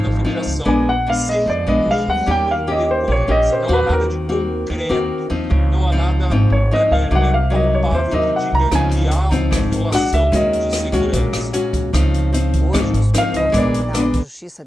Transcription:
Already playing: G#2 F3 C4 D#4
0.05 G#1
0.25 F3 C4 D#4
0.46 C#2
0.65 A#1 A#2 G#3 B3 D4 G#5
0.89 F#5
1.07 G#3 B3 D4 F5
1.29 D#5
1.46 F2 F3 D5
1.67 A#1 G#3 B3 D4 D#5
1.86 B1
1.91 F5
2.07 D2 F#5
2.26 D#2 D#3 A#3 C#4 G4
2.31 G5
2.51 F5
2.67 A#3 C#4 G4
2.72 D#5
2.91 C5
3.08 A#1 A#2
3.12 C#5
3.28 A#1 A#3 C#4 G4 D#5
3.53 C5
3.68 D#2 A#3 C4 F#4
3.73 B4
3.87 D#2 D#3
3.93 A#4
4.29 A#3 C4 F#4
4.70 D#2 D#3
4.89 D#2 A#3 C4 F#4
5.30 D#2 F3 C4 D#4
5.50 C#2 C#3
5.92 F3 C4 D#4
6.30 G#1 G#2 F3 C4 D#4
6.50 G#1 C#5
6.71 F3 C4 D#4 D#5
6.91 C#2 F5
7.11 C2 C3 F#3 A#3 D#4
7.16 F#5
7.34 F5
7.50 F#3 A#3 D#4 D5
7.56 D#5
7.75 C#5
7.91 D#2 C3 C5
8.11 D#2 F#3 A#3 D#4 D#5
8.36 F#5
8.52 C2 A#5
8.71 C#2 C#3 F3 C4 D#4 G#5, kick, cross-stick, closed hi-hat
8.91 closed hi-hat
9.11 closed hi-hat
9.31 F3 C4 D#4, kick, closed hi-hat
9.51 G#1 G#2, kick, cross-stick, closed hi-hat
9.72 G#1, closed hi-hat
9.91 A#1 G#3 D4 F#4 F#5, cross-stick, closed hi-hat
10.12 C#2 E5, closed hi-hat
10.32 D#2 D#3 G#3 C#4 F#4 D#5, kick, closed hi-hat
10.53 closed hi-hat
10.73 cross-stick, closed hi-hat
10.92 G#3 C#4 F#4, kick, closed hi-hat
11.13 A#1 A#2, kick, closed hi-hat
11.33 A#1, cross-stick, closed hi-hat
11.53 G#3 C#4 F#4, closed hi-hat
11.73 D#2, kick, closed hi-hat
11.93 C#2 C#3 F3 C4 D#4, kick, cross-stick, closed hi-hat
12.14 closed hi-hat
12.33 F3 C4 D#4, closed hi-hat
12.53 kick, closed hi-hat
12.73 G#1 G#2 F3 C4 D#4, kick, cross-stick, closed hi-hat
12.94 G#1, closed hi-hat
13.14 F3 C4 D#4, cross-stick, closed hi-hat
13.18 F5
13.33 C#2 D#5, closed hi-hat
13.52 A#1 A#2 G#3 B3 D4, kick, closed hi-hat
13.58 D5
13.74 closed hi-hat
13.93 G#3 B3 D4, cross-stick, closed hi-hat
14.14 kick, closed hi-hat

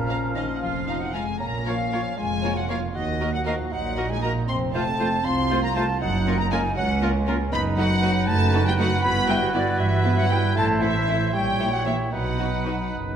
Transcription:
Already playing: A#1 A#2 F3 C#4 A#4 F5 A#5
0.08 C#4 F5 A#5
0.34 D#3 C#4 D#5 F5 A#5
0.54 F#5
0.61 F1 F2 F3 F4 F5
0.87 D#4 F5 A#5
1.00 F#3 F#5
1.13 G#3 F4 F5 G#5 A#5
1.39 A#1 A#2 A#3 C#4 A#5
1.65 F3 A#3 F4 A#4 C#5 F5
1.92 A#3 F4 A#4 C#5
2.17 F1 F2 G#3 F4 G#5
2.43 A#3 F4 A#4 C#5
2.55 F#3 F#5
2.69 F3 A#3 F4 A#4 C#5 F5
2.94 D#2 D#3 F#4 D#5
3.20 A#3 F#4 A#4 D#5
3.33 F#3 F#5
3.45 F3 A#3 F#4 A#4 D#5 F5
3.71 A#1 A#2 F#3 D#4 F#5
3.97 A#3 F#4 A#4 D#5
4.10 G#3 G#5
4.21 A#3 F#4 A#4 D#5 A#5
4.47 F1 F2 C4 C6
4.74 A3 F4 C5 A5
4.99 A3 F4 C5
5.24 C2 C4 F4 C6
5.51 A3 F4 C5
5.63 A#3 A#5
5.75 A3 F4 C5 A5
6.01 F#1 F#2 F#3 D#4 F#5
6.27 A#3 C#4 F4 A#4
6.38 A#3 A#5
6.49 G#3 A#3 C#4 F4 A#4 G#5
6.75 C#2 F#3 C#4 F#5
7.02 A#3 C#4 F4 A#4
7.27 A#3 C#4 F4 A#4
7.52 F#1 F#2 B3 D#4 B4 B5
7.77 F#3 A3 D#4 F#4 B4 F#5
8.03 A3 D#4 F#4 B4
8.28 F#1 F#2 A3 F#4 A5
8.54 A3 D#4 F#4 B4
8.65 G3 G5
8.78 F#3 A3 D#4 F#4 B4 F#5
9.04 G1 G2 B3 E4 B5
9.29 G3 B3 E4 B4 G5
9.54 D3 B3 E4 B4 D5
9.79 G1 G2 E3 E5
10.04 B3 E4 B4
10.18 F#3 F#5
10.30 G3 B3 E4 B4 G5
10.56 A1 A2 A3 E4 C5 A5
10.80 E3 C4 E4 A4 E5
11.08 C4 E4 A4
11.33 A#1 A#2 G3 G4 C#5 G5
11.60 A#3 E4 C#5
11.72 F#3 F#5
11.84 E3 A#3 E4 C#5 E5
12.11 B1 B2 F#3 D#4 B4 F#5
12.39 F#3 D#4 F#4 B4
12.65 F#3 D#4 F#4 B4
12.92 F#1 F#2

